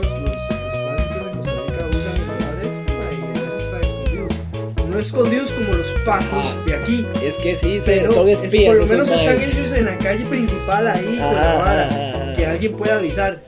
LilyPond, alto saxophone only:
\new Staff \with { instrumentName = "Alto saxophone" } { \time 4/4 \key e \major \tempo 4 = 126 dis''2. cis''8 b'8~ | b'8 a'4 gis'8 gis'4 b'4 | cis''4 r2 cis''8 b'8~ | b'8 ais'4 gis'8 ais'8 b'8 cis''4 |
b'4 r2 cis''8 b'8 | b'8 a'8 a'8 gis'8 gis'4 b'4 | cis''4 r2 cis''8 b'8 | }